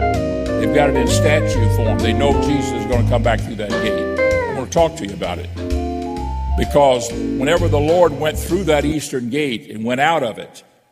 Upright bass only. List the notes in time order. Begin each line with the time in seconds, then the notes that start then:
Already playing: G#2
0.14 D#2
0.30 C2
0.45 G#1
0.60 C2
1.07 G#1
1.53 G1
2.00 F1
2.46 E1
2.93 G#1
3.39 A1
3.86 E2
4.31 F2
4.78 D#2
5.24 F2
5.71 D2
6.17 C2
6.64 D2
7.11 A1
7.57 G1
7.88 muted upright bass stroke
8.03 A1
8.49 C#2